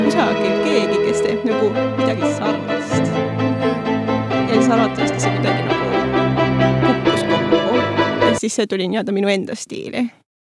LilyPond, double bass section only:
\new Staff \with { instrumentName = "Double bass section" } { \clef bass \time 6/8 \key e \major \tempo 4. = 86 e,2~ e,8 r8 | \key a \minor a,,4. gis,,4. | a,,4. a,,4. | c,4. b,,4. |
c,4. c,4. | \key e \mixolydian gis,,4. gis,,4. | }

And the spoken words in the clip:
kusagil keegi, kes teeb nagu midagi sarnast mm. -hmm ja siis arvatavasti see kuidagi nagu kukkus kokku ja siis see tuli nii-öelda minu enda stiili.